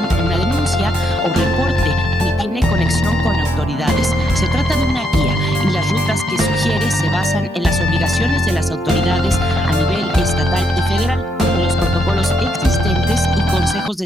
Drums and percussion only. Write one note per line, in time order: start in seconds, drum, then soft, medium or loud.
0.10 kick loud
0.10 closed hi-hat medium
0.52 closed hi-hat medium
0.94 closed hi-hat medium
1.36 snare loud
1.36 closed hi-hat medium
1.78 kick medium
1.78 closed hi-hat medium
2.20 closed hi-hat medium
2.62 kick loud
2.62 closed hi-hat medium
3.04 closed hi-hat medium
3.45 closed hi-hat medium
3.88 snare medium
3.88 closed hi-hat medium
4.30 kick medium
4.30 closed hi-hat medium
4.72 closed hi-hat medium
5.13 kick loud
5.13 closed hi-hat medium
5.55 closed hi-hat medium
5.97 closed hi-hat medium
6.39 snare loud
6.39 closed hi-hat medium
6.81 closed hi-hat medium
7.23 closed hi-hat medium
7.65 kick loud
7.65 closed hi-hat medium
8.06 closed hi-hat medium
8.48 closed hi-hat medium
8.89 snare medium
8.89 closed hi-hat medium
9.31 kick medium
9.31 closed hi-hat medium
9.72 closed hi-hat medium
10.14 kick loud
10.14 closed hi-hat medium
10.56 closed hi-hat medium
10.98 closed hi-hat medium
11.40 snare loud
11.40 closed hi-hat medium
11.81 kick medium
11.81 closed hi-hat medium
12.23 closed hi-hat medium
12.65 kick loud
12.65 closed hi-hat medium
13.07 closed hi-hat medium
13.49 closed hi-hat medium